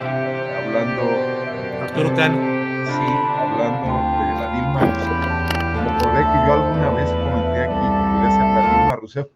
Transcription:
Already playing: lute C4
0.00 cello C3, lute C3 E4 G4, violin G4, flute E5
0.26 flute C5
0.49 flute D5
0.97 cello B2, lute B2, flute C5
1.46 flute E5
1.70 flute D5
1.94 lute C3, cello C3, violin A4, flute C5
2.42 violin G4
2.86 lute A3 D4 F4
2.90 lute D3, cello D3, violin D4, flute B5
3.38 flute A5
3.61 flute F5
3.85 cello D2, lute D2, violin F4, flute G5
4.34 flute F5
4.78 lute A3 C#4 E4, flute G5
4.82 lute E2, cello E2, violin G4
5.06 flute B5
5.30 flute A5
5.54 flute G5
5.74 lute A3 D4 F4, flute F5
5.79 cello D2, lute D2, violin A4
6.01 flute D5
6.25 flute E5
6.49 flute C5
6.72 lute E2, cello E2, violin B4, flute D5
7.21 flute F5
7.44 flute E5
7.68 cello C2, violin A4, flute D5
8.40 flute E5
8.61 lute A#3 D4 F4
8.65 lute D2, cello D2, flute F5

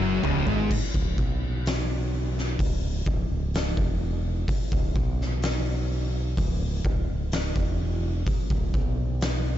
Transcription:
0.00 fingered electric bass F#1, distorted electric guitar F#2 F#3
0.23 fingered electric bass C#1, distorted electric guitar C#2 C#3, floor tom
0.46 fingered electric bass G#1, distorted electric guitar G#2 G#3, floor tom
0.71 kick, crash
0.94 fingered electric bass C#1, kick
1.18 fingered electric bass B1, kick
1.66 snare, open hi-hat
2.38 snare
2.59 fingered electric bass C#1, kick, open hi-hat
3.06 fingered electric bass C#1, kick
3.29 fingered electric bass C#1
3.54 snare, open hi-hat
3.77 fingered electric bass E1, kick
4.48 kick, open hi-hat
4.72 fingered electric bass C#1, kick
4.96 fingered electric bass B1, kick
5.21 snare
5.42 snare, open hi-hat
6.37 fingered electric bass C#1, kick, open hi-hat
6.85 fingered electric bass C#1, kick
7.10 fingered electric bass C#1
7.32 snare, open hi-hat
7.56 fingered electric bass E1, kick
8.26 kick, open hi-hat
8.50 fingered electric bass C#1, kick
8.74 fingered electric bass B1, kick
9.21 snare, open hi-hat

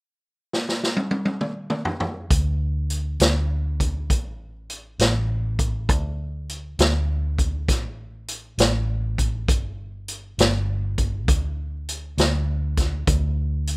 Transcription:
0.53 snare
0.69 snare
0.84 snare
0.97 high tom
1.11 high tom
1.25 high tom
1.41 mid tom
1.70 mid tom
1.85 floor tom
2.00 floor tom
2.31 fingered electric bass D2, kick, closed hi-hat
2.90 closed hi-hat
3.20 fingered electric bass D2, snare, closed hi-hat
3.80 kick, closed hi-hat
4.10 fingered electric bass A1, kick, closed hi-hat
4.70 closed hi-hat
4.99 fingered electric bass A1, snare, closed hi-hat
5.59 kick, closed hi-hat
5.89 fingered electric bass D2, kick, closed hi-hat
6.49 closed hi-hat
6.79 fingered electric bass D2, snare, closed hi-hat
7.38 kick, closed hi-hat
7.68 fingered electric bass A1, kick, snare, closed hi-hat
8.28 closed hi-hat
8.58 fingered electric bass A1, snare, closed hi-hat
9.18 kick, closed hi-hat
9.48 fingered electric bass G1, kick, closed hi-hat
10.08 closed hi-hat
10.38 fingered electric bass G1, snare, closed hi-hat
10.98 kick, closed hi-hat
11.28 fingered electric bass D2, kick, closed hi-hat
11.89 closed hi-hat
12.18 fingered electric bass D2, snare, closed hi-hat
12.77 kick, snare, closed hi-hat
13.07 fingered electric bass D2, kick, closed hi-hat
13.67 closed hi-hat

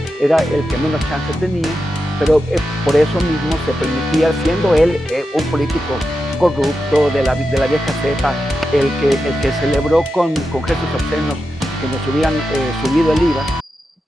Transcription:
0.06 lead electric guitar G4, ride
0.37 picked electric bass E1, overdriven electric guitar E2 B2, lead electric guitar E4, snare, ride
0.69 picked electric bass E1, overdriven electric guitar E2 B2 E3, kick, ride
1.00 picked electric bass D2, overdriven electric guitar D3 A3 D4, kick, ride
1.31 picked electric bass E1, overdriven electric guitar E2 B2, ride
1.61 picked electric bass G1, overdriven electric guitar G2 D3 G3, snare, ride
1.96 ride
2.26 picked electric bass E1, overdriven electric guitar E2 B2, kick, ride
2.57 picked electric bass A1, overdriven electric guitar A2 E3 A3, kick, ride
2.89 snare, ride
3.20 picked electric bass B1, overdriven electric guitar B2 F#3 B3, kick, ride
3.51 picked electric bass E1, overdriven electric guitar E2 B2 E3, kick, ride
3.81 picked electric bass D2, overdriven electric guitar D3 A3 D4, lead electric guitar B4, ride
4.14 snare, ride
4.44 picked electric bass A1, overdriven electric guitar A2 E3 A3, kick, ride
4.76 picked electric bass E1, overdriven electric guitar E2 B2, lead electric guitar A4, kick, ride
4.90 lead electric guitar A4
5.06 lead electric guitar G4, ride
5.37 picked electric bass E1, overdriven electric guitar E2 B2, lead electric guitar E4, snare, ride
5.70 picked electric bass E1, overdriven electric guitar E2 B2 E3, kick, ride
6.01 picked electric bass D2, overdriven electric guitar D3 A3 D4, lead electric guitar D5, kick, ride
6.33 picked electric bass E1, overdriven electric guitar E2 B2, ride
6.63 picked electric bass G1, overdriven electric guitar G2 D3 G3, snare, ride
6.94 lead electric guitar E5, ride
7.25 picked electric bass E1, overdriven electric guitar E2 B2, kick, ride
7.56 picked electric bass A1, overdriven electric guitar A2 E3 A3, lead electric guitar E5, kick, ride
7.86 lead electric guitar E5, snare, ride
8.19 picked electric bass B1, overdriven electric guitar B2 F#3 B3, lead electric guitar D5, kick, ride
8.49 picked electric bass E1, overdriven electric guitar E2 B2 E3, kick, ride
8.79 picked electric bass D2, overdriven electric guitar D3 A3 D4, lead electric guitar B4, ride
9.10 lead electric guitar E5, snare, ride
9.42 picked electric bass A1, overdriven electric guitar A2 E3 A3, kick, ride
9.73 picked electric bass E1, overdriven electric guitar E2 B2, kick, ride
10.06 ride
10.35 picked electric bass E1, overdriven electric guitar E2 B2, snare, ride
10.67 picked electric bass E1, overdriven electric guitar E2 B2 E3, kick, ride
10.99 picked electric bass D2, overdriven electric guitar D3 A3 D4, kick, ride
11.29 picked electric bass E1, overdriven electric guitar E2 B2, ride
11.61 picked electric bass G1, overdriven electric guitar G2 D3 G3, snare, ride
11.93 ride
12.23 picked electric bass A1, overdriven electric guitar A2 E3 A3, lead electric guitar D5, kick, ride
12.38 lead electric guitar E5
12.54 lead electric guitar G5, ride
12.85 lead electric guitar B5, snare, ride
13.16 picked electric bass G1, overdriven electric guitar G2 D3 G3, lead electric guitar B5, kick, ride
13.48 picked electric bass E1, overdriven electric guitar E2 B2 E3, kick, ride

